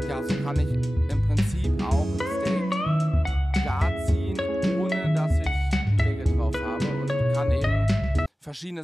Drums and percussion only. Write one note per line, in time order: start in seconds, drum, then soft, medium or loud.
0.02 closed hi-hat medium
0.29 snare loud
0.29 closed hi-hat medium
0.56 kick medium
0.56 closed hi-hat medium
0.83 closed hi-hat medium
0.97 kick medium
1.10 closed hi-hat medium
1.37 snare loud
1.37 closed hi-hat medium
1.64 kick medium
1.64 closed hi-hat medium
1.79 snare medium
1.91 kick loud
1.91 closed hi-hat medium
1.91 crash medium
2.19 closed hi-hat medium
2.45 snare loud
2.45 closed hi-hat medium
2.73 closed hi-hat medium
3.00 closed hi-hat medium
3.14 kick medium
3.27 closed hi-hat medium
3.54 snare loud
3.54 closed hi-hat medium
3.70 snare soft
3.81 kick medium
3.81 snare soft
3.81 closed hi-hat medium
4.08 kick medium
4.08 closed hi-hat medium
4.35 closed hi-hat medium
4.62 snare medium
4.62 closed hi-hat medium
4.89 closed hi-hat medium
5.17 closed hi-hat medium
5.30 kick medium
5.44 closed hi-hat medium
5.71 snare loud
5.71 closed hi-hat medium
5.87 snare soft
5.98 kick medium
5.98 closed hi-hat medium
6.26 kick medium
6.26 closed hi-hat medium
6.53 closed hi-hat medium
6.80 snare loud
6.80 closed hi-hat medium
7.08 closed hi-hat medium
7.35 closed hi-hat medium
7.48 kick medium
7.61 closed hi-hat medium
7.88 snare loud
7.88 closed hi-hat medium
8.04 snare soft
8.15 kick medium
8.15 closed hi-hat medium